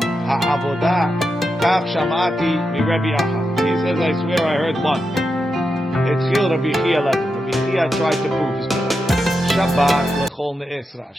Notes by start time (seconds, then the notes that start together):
Already playing: A#2 F4 A4
0.01 F3 A#3 E5
0.41 F4 A#4 F5
0.81 F3 D4
1.20 F3 D4 D5
1.42 C5
1.59 F3 A#4
1.99 A#3 F4
2.38 F3 D4
2.78 A2
3.17 F3 C4 G4
3.57 C4 A4
3.96 F3 F4
4.35 G3 A3 D5
4.75 F3 G4
4.95 A4
5.14 C4 C5
5.53 F3 F4
5.93 C3
6.33 G3 C4 G4
6.73 F4 G4 A4
7.12 G3 F4 G4
7.53 C3, snare
7.92 G3 G4, snare
8.12 snare
8.31 C4 E4
8.70 G3 E4, snare
8.90 snare
9.08 F1 F2 F3 A4 C5 A5, kick, crash, ride, shaker
9.18 A#4
9.26 C5
9.31 shaker
9.48 C3 C4 E5, ride, shaker
9.69 shaker
9.88 A3 E4 E5, snare, ride, shaker
10.07 shaker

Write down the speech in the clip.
Ha'avodah, kach shamati mi Rabbi achat. He says, I swear I heard one. Hetchil Rabbi Chia ladun. Rabbi Chia tried to prove his point. Shabbat lechol ne'esra.